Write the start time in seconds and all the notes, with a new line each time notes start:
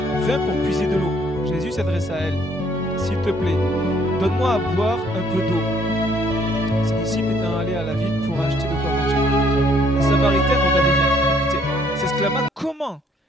Already playing: D2 D3 A3 F#4 D5 F#5 C#6 E6 G#6
0.11 D3 F#5
0.54 D4 D5
0.93 D3 A4
1.35 D3 B4
1.77 F#1 F#2 A3 F#4 C#5
2.18 F#2 D5
2.60 F#3 C#4 C#5
3.01 F#2 B4
3.43 F#2 D4 D5
3.84 F#3
4.04 E4 E5
4.25 F#2 F#4 A4 F#5
4.66 F#2
5.07 A1 A2 C#3 A3 E4 C#5 E5
5.48 A2
5.88 A3 E5
6.30 A2 D5
6.72 A2 C#5
7.12 A3 E5
7.52 A2 C#5
7.93 A2 D5
8.34 C#2 C#3 G#3 E4 G#4 E5 G#5
8.75 C#3 F#5
9.16 C#4 E5
9.58 C#3 C#5
10.00 C#3 G#3 E4 C#5 E5 C#6
10.41 C#4 F#5
10.82 C#3 E5
11.23 C#3
11.63 D2 D3 F#3 D4 B4 D5 B5
12.03 D3 F#5
12.45 E5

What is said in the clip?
vint pour puiser de l'eau. Jésus s'adressa à elle. S'il te plaît, donne-moi à boire un peu d'eau. Ses disciples étaient allés à la ville pour acheter de quoi manger. La Samaritaine, regardez bien, écoutez, s'exclama Comment?